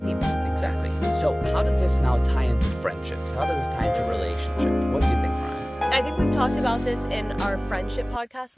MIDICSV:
0, 0, Header, 1, 5, 480
1, 0, Start_track
1, 0, Tempo, 1192843
1, 1532, Time_signature, 4, 2, 24, 8
1, 3284, End_track
2, 0, Start_track
2, 0, Title_t, "Grand piano"
2, 0, Program_c, 0, 0
2, 0, Control_c, 0, 64, 127
2, 0, Note_on_c, 0, 56, 39
2, 0, Note_on_c, 0, 60, 37
2, 0, Note_on_c, 0, 63, 38
2, 0, Note_on_c, 0, 75, 51
2, 0, Note_on_c, 0, 80, 68
2, 92, Note_on_c, 0, 79, 69
2, 103, Note_off_c, 0, 80, 0
2, 391, Note_off_c, 0, 79, 0
2, 407, Note_on_c, 0, 65, 33
2, 414, Note_on_c, 0, 77, 64
2, 415, Note_on_c, 0, 68, 38
2, 557, Note_off_c, 0, 75, 0
2, 578, Note_on_c, 0, 75, 60
2, 579, Note_off_c, 0, 77, 0
2, 580, Note_off_c, 0, 68, 0
2, 586, Note_on_c, 0, 68, 41
2, 1040, Note_off_c, 0, 75, 0
2, 1374, Note_on_c, 0, 79, 80
2, 1520, Note_off_c, 0, 56, 0
2, 1524, Note_off_c, 0, 68, 0
2, 1524, Note_off_c, 0, 79, 0
2, 1526, Note_off_c, 0, 60, 0
2, 1531, Note_off_c, 0, 65, 0
2, 1534, Note_off_c, 0, 63, 0
2, 1537, Control_c, 0, 64, 0
2, 1541, Note_on_c, 0, 77, 70
2, 1544, Note_on_c, 0, 72, 53
2, 1607, Control_c, 0, 64, 127
2, 1837, Note_on_c, 0, 56, 47
2, 1844, Note_on_c, 0, 60, 44
2, 1850, Note_on_c, 0, 62, 44
2, 1859, Note_on_c, 0, 65, 55
2, 2021, Note_on_c, 0, 79, 83
2, 2031, Note_off_c, 0, 77, 0
2, 2339, Note_on_c, 0, 80, 89
2, 2341, Note_off_c, 0, 79, 0
2, 2344, Note_on_c, 0, 71, 57
2, 2478, Note_off_c, 0, 56, 0
2, 2482, Note_off_c, 0, 72, 0
2, 2484, Note_on_c, 0, 56, 47
2, 2490, Note_off_c, 0, 60, 0
2, 2490, Note_on_c, 0, 59, 41
2, 2491, Note_off_c, 0, 62, 0
2, 2497, Note_off_c, 0, 65, 0
2, 2497, Control_c, 0, 64, 0
2, 2497, Note_on_c, 0, 62, 45
2, 2503, Note_on_c, 0, 65, 50
2, 2561, Control_c, 0, 64, 127
2, 3273, Note_off_c, 0, 80, 0
2, 3275, Note_off_c, 0, 71, 0
2, 3284, Note_off_c, 0, 56, 0
2, 3284, Note_off_c, 0, 59, 0
2, 3284, Note_off_c, 0, 62, 0
2, 3284, Note_off_c, 0, 65, 0
2, 3284, End_track
3, 0, Start_track
3, 0, Title_t, "Saxophone section"
3, 0, Program_c, 1, 65
3, 0, Note_on_c, 1, 53, 54
3, 0, Note_on_c, 1, 56, 53
3, 0, Note_on_c, 1, 60, 58
3, 0, Note_on_c, 1, 63, 54
3, 0, Note_on_c, 1, 70, 65
3, 498, Note_off_c, 1, 63, 0
3, 566, Note_on_c, 1, 65, 58
3, 1520, Note_off_c, 1, 65, 0
3, 1521, Note_off_c, 1, 70, 0
3, 1530, Note_on_c, 1, 68, 67
3, 1532, Note_on_c, 1, 62, 48
3, 2477, Note_off_c, 1, 60, 0
3, 2481, Note_off_c, 1, 68, 0
3, 2482, Note_off_c, 1, 62, 0
3, 2498, Note_on_c, 1, 59, 58
3, 2498, Note_on_c, 1, 67, 74
3, 2499, Note_on_c, 1, 62, 57
3, 3284, Note_off_c, 1, 53, 0
3, 3284, Note_off_c, 1, 56, 0
3, 3284, Note_off_c, 1, 59, 0
3, 3284, Note_off_c, 1, 62, 0
3, 3284, Note_off_c, 1, 67, 0
3, 3284, End_track
4, 0, Start_track
4, 0, Title_t, "Upright bass"
4, 0, Program_c, 2, 32
4, 0, Note_on_c, 2, 41, 62
4, 67, Note_off_c, 2, 41, 0
4, 86, Note_on_c, 2, 39, 60
4, 553, Note_off_c, 2, 39, 0
4, 569, Note_on_c, 2, 36, 69
4, 1035, Note_off_c, 2, 36, 0
4, 1050, Note_on_c, 2, 39, 57
4, 1515, Note_off_c, 2, 39, 0
4, 1531, Note_on_c, 2, 38, 66
4, 1996, Note_off_c, 2, 38, 0
4, 2011, Note_on_c, 2, 38, 62
4, 2475, Note_off_c, 2, 38, 0
4, 2491, Note_on_c, 2, 31, 74
4, 3284, Note_off_c, 2, 31, 0
4, 3284, End_track
5, 0, Start_track
5, 0, Title_t, "Drums"
5, 84, Note_on_c, 9, 25, 33
5, 84, Note_on_c, 9, 38, 36
5, 84, Note_on_c, 9, 44, 39
5, 125, Note_off_c, 9, 38, 0
5, 125, Note_off_c, 9, 44, 0
5, 408, Note_on_c, 9, 38, 23
5, 448, Note_off_c, 9, 38, 0
5, 568, Note_off_c, 9, 25, 0
5, 568, Note_on_c, 9, 25, 30
5, 1051, Note_off_c, 9, 25, 0
5, 1051, Note_on_c, 9, 25, 27
5, 1051, Note_on_c, 9, 38, 38
5, 1051, Note_on_c, 9, 44, 45
5, 1092, Note_off_c, 9, 38, 0
5, 1092, Note_off_c, 9, 44, 0
5, 1533, Note_off_c, 9, 25, 0
5, 1533, Note_on_c, 9, 25, 35
5, 2015, Note_off_c, 9, 25, 0
5, 2015, Note_on_c, 9, 25, 31
5, 2015, Note_on_c, 9, 38, 36
5, 2015, Note_on_c, 9, 44, 43
5, 2055, Note_off_c, 9, 38, 0
5, 2055, Note_off_c, 9, 44, 0
5, 2494, Note_off_c, 9, 25, 0
5, 2494, Note_on_c, 9, 25, 38
5, 2971, Note_off_c, 9, 25, 0
5, 2971, Note_on_c, 9, 25, 30
5, 2971, Note_on_c, 9, 38, 39
5, 2971, Note_on_c, 9, 44, 54
5, 3011, Note_off_c, 9, 38, 0
5, 3011, Note_off_c, 9, 44, 0
5, 3284, Note_off_c, 9, 25, 0
5, 3284, End_track
0, 0, End_of_file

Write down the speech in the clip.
people. Exactly. So, how does this now tie into friendships? How does this tie into Mm-hmm. relationships? What do you think, Mariah? I think we've talked about this in our friendship podcast